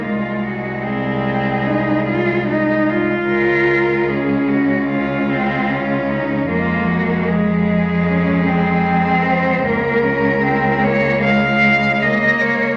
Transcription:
X:1
M:4/4
L:1/8
Q:1/4=75
K:Fphr
V:1 name="Cello"
F G A4- A z | B2 A G F3 E | F G A4- A c | [K:Bbdor] B3 d f2 e d |]
V:2 name="Cello"
A,2 C2 E F E F- | F2 D2 D C D2 | B,2 A,2 D C3 | [K:Bbdor] B, D C B, A, A, B,2 |]
V:3 name="Cello" clef=bass
A,8 | A,8 | A,8 | [K:Bbdor] A,8 |]
V:4 name="Cello" clef=bass
C,,8 | D,,8 | F,,8 | [K:Bbdor] D,,8 |]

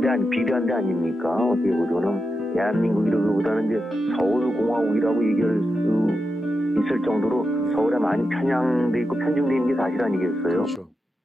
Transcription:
X:1
M:4/4
L:1/16
Q:1/4=89
K:Ddor
V:1 name="Clean electric guitar"
B,2 E2 G2 E2 B,2 G2 E2 B,2 | F,2 D2 A2 C D B,2 A2 D2 B,2 | F,2 D2 A2 D2 C2 A2 D2 C2 | F,2 D2 A2 D2 C2 A2 D2 C2 |]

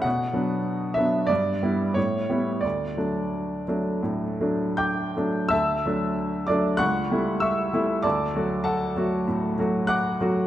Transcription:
X:1
M:4/4
L:1/8
Q:1/4=95
K:D
V:1 name="Grand piano"
f3 e d2 c2 | d6 [gd'g']2 | [eae']3 [dd'] [fc'f']2 [ec'e']2 | [dad']2 [Afa]3 z [fd'f']2 |]
V:2 name="Grand piano"
B,, [F,B,D]2 [F,B,D] G,, [G,B,E] A,, [G,B,E] | D,, [F,A,D]2 [F,A,D] A,, [F,A,D]2 [F,A,D] | D,, [F,A,D]2 [F,A,D] C,, [G,A,E]2 [G,A,E] | D,, [F,A,F]2 [F,A,F] A,, [F,A,F]2 [F,A,F] |]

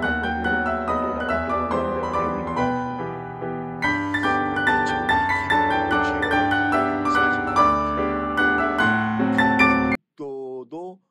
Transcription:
X:1
M:3/4
L:1/16
Q:1/4=144
K:Em
V:1 name="Grand piano"
[ff']2 [gg']2 [ff']2 [ee']2 [^db^d']3 f' | [ee']2 [dd']2 [cc']3 b [dbd']3 c' | [Bgb]8- [Bgb]2 z2 | [bg'b']3 a' [gd'g']3 f' [aa']2 [gg']2 |
[aa']2 [bb']2 [aa']2 [gg']2 [fd'f']3 a' | [gg']2 [ff']2 [ee']3 d' [fd'f']3 e' | [dbd']8 [ff']2 [ee']2 | [fc'f']6 [aa']2 [d'a'd'']3 c'' |]
V:2 name="Grand piano"
^D,,4 [F,B,F]4 [F,B,F]4 | E,,4 [E,B,G]4 [E,B,G]4 | B,,4 [E,B,G]4 [E,B,G]4 | G,,4 [D,B,G]4 [D,B,G]4 |
F,,4 [F,DA]4 [F,DA]4 | G,,4 [B,DG]4 [B,DG]4 | D,,4 [B,DG]4 [B,DG]4 | A,,4 [F,CF]4 [F,CF]4 |]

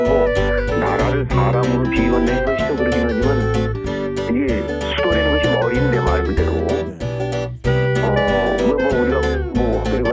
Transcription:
X:1
M:4/4
L:1/8
Q:"Swing" 1/4=190
K:Dmix
V:1 name="Clarinet"
e d2 B A A G z | F G2 E3 c e | e d2 B A3 G- | G6 z d- |
d3 B2 A2 G- | G G2 z4 z | B3 d3 z c | B A3 z3 d |]
V:2 name="Steel-string acoustic guitar"
B B2 G D F D z | C E2 C3 G c | c A2 G F3 D- | D6 z A- |
A3 F2 F2 E- | E E2 z4 z | G3 B3 z A | F F3 z3 A |]
V:3 name="Steel-string acoustic guitar"
[D,G,B,DG] z [D,G,B,DG] z [D,G,B,DG] [B,DG] [D,G,B,DG] z | [C,G,CEG] z [C,G,CEG] z [C,G,CEG] [CEG] [C,G,CEG] z | [D,A,CFA] z [D,A,CFA] z [D,A,CFA] [CFA] [D,A,CFA] z | [G,B,DA] z [G,B,DA] z [G,B,DA] [B,DA] [G,B,DA] z |
[D,A,CFA] z [D,A,CFA] z [D,A,CFA] [CFA] [D,A,CFA] z | [E,B,DG] z [E,B,DG] z [E,B,DG] [B,DG] [E,B,DG] z | [C,G,B,EG] z [C,G,B,EG] z [C,G,B,EG] [B,EG] [C,G,B,EG] z | [D,A,CFA] z [D,A,CFA] z [D,A,CFA] [CFA] [D,A,CFA] z |]
V:4 name="Upright bass" clef=bass
G,,,2 G,,,2 A,,,2 B,,,2 | C,,4 G,,,4 | D,,4 A,,,4 | G,,,4 D,,4 |
D,,2 B,,,2 C,,2 D,,2 | E,,4 B,,,4 | C,,4 G,,,4 | D,,4 A,,,4 |]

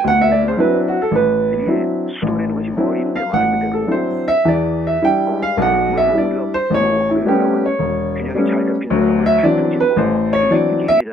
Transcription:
X:1
M:4/4
L:1/16
Q:"Swing" 1/4=109
K:Dmix
V:1 name="Upright piano"
f e d c B D F A B4 z4 | z6 =f2 ^f2 A2 c2 e2 | d2 e2 g2 =f2 ^f2 e2 d2 c2 | ^c2 E2 G2 c4 z6 |
z2 e2 d2 B2 c2 ^c2 d2 e2 |]
V:2 name="Upright piano"
D,,4 [F,CDE]2 z2 A,,,4 [F,CDE]2 z2 | A,,,4 [F,CDE]2 z2 A,,,4 [F,CDE]2 z2 | [E,,E,]4 [G,DE]2 z2 [B,,,B,,]4 [G,DE]2 z2 | A,,,4 [G,A,B,^C]2 z2 E,,,4 [G,A,B,C]2 z2 |
[D,,F,]4 [E,F,CD]2 z2 A,,,4 [E,F,CD]2 z2 |]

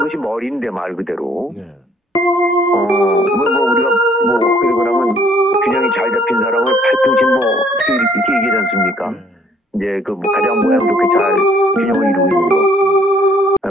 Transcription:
X:1
M:4/4
L:1/8
Q:"Swing" 1/4=106
K:Fm
V:1 name="Tonewheel organ"
z6 z F- | F2 G A B3 F- | F2 G A B3 c- | c2 d e f3 z |
z4 A C F A | G B, D F G4 |]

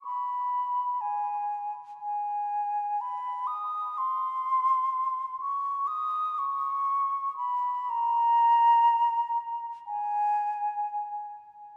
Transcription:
X:1
M:4/4
L:1/16
Q:1/4=61
K:G#m
V:1 name="Flute"
b4 g3 z g4 b2 d'2 | ^b6 c'2 d'2 c'4 =b2 | a6- a z g6 z2 |]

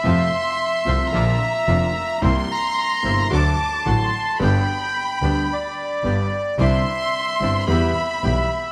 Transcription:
X:1
M:4/4
L:1/8
Q:1/4=110
K:C
V:1 name="Violin section"
c'4 _b4 | c'4 d'2 c'2 | b6- b z | c'4 b4 |]
V:2 name="Bandoneon"
e8 | c' _b3 a4 | g4 d4 | e4 e4 |]
V:3 name="Bandoneon"
[A,CF] z2 [A,CF] [_B,DF] z [B,DF] z | [_B,CE] z2 [B,CE] [A,D^F] z [A,DF] z | [B,DG] z2 [B,DG] z2 [B,DG] z | [CDE] z2 [CDE] [B,EG] z [B,EG] z |]
V:4 name="Grand piano" clef=bass
[F,,C,F,A,F] z2 [C,,C,F,A,F] [_B,,,_B,,D,F,_B,F] z [F,,,F,,D,F,B,F] z | [C,,C,G,_B,E] z2 [G,,,G,,C,G,B,E] [D,,D,^F,A,^F] z [A,,,A,,D,F,A,F] z | [G,,,G,,D,G,B,G] z2 [D,,D,G,B,G] z2 [G,,,G,,D,G,B,G] z | [C,,C,D,G,CE] z2 [G,,,G,,D,G,CE] [E,,E,G,B,G] z [B,,,B,,E,G,B,G] z |]
V:5 name="Double bass" clef=bass
F,, z2 C,, _B,,, z F,,, z | C,, z2 G,,, D,, z A,,, z | G,,, z2 D,, z2 G,,, z | C,, z2 G,,, E,, z B,,, z |]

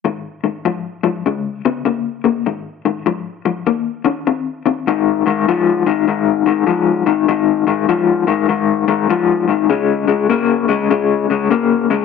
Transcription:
X:1
M:4/4
L:1/8
Q:"Swing" 1/4=100
K:Ab
V:1 name="Clean electric guitar" clef=bass
[A,,E,] [A,,E,] [A,,F,] [A,,F,] [D,A,] [D,_C] [D,B,] [D,B,] | [A,,E,] [A,,E,] [A,,F,] [A,,F,] [E,B,] [E,D] [E,C] [E,C] | [A,,E,] [A,,E,] [A,,F,] [A,,E,] [A,,E,] [A,,E,] [A,,F,] [A,,E,] | [A,,E,] [A,,E,] [A,,F,] [A,,E,] [A,,E,] [A,,E,] [A,,F,] [A,,E,] |
[D,A,] [D,A,] [D,B,] [D,A,] [D,A,] [D,A,] [D,B,] [D,A,] |]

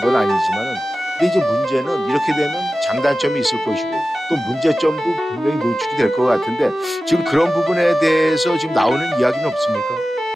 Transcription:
X:1
M:4/4
L:1/16
Q:1/4=71
K:G
V:1 name="Violin"
G a f g f e d c G a f g e c B A | [K:Em] E a f g e c A F ^D c A B G A G F | E f d e d c B A E f d e d c B A |]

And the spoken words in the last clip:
건 아니지만은 근데 이제 문제는 이렇게 되면 장단점이 있을 것이고 또 문제점도 분명히 노출이 될것 같은데 지금 그런 부분에 대해서 지금 나오는 이야기는 없습니까?